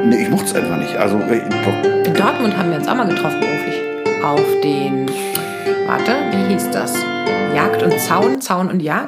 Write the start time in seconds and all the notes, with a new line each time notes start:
Already playing: G2 D3 G3 G4 B4
0.23 G3
0.54 D2 F4
0.88 D4
1.21 D4
1.51 A2 F4
1.83 D4 G4
2.15 F4
2.48 D2 D3 D4
2.80 D4
3.10 F4
3.42 D3 A4
3.75 F4
4.06 A4
4.37 C3 G4
4.72 G3
5.34 E3 F4
5.66 G4
5.99 F4
6.31 G2 D3 B3
6.64 B3
6.94 F4
7.26 G2 A4
7.60 A2
7.91 B2 A4
8.22 C3 G4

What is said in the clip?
Nee, ich mochte es einfach nicht. Also, ich, In Dortmund haben wir uns auch mal getroffen beruflich. Auf den, warte, wie hieß das? Jagd und Zaun, Zaun und Jagd?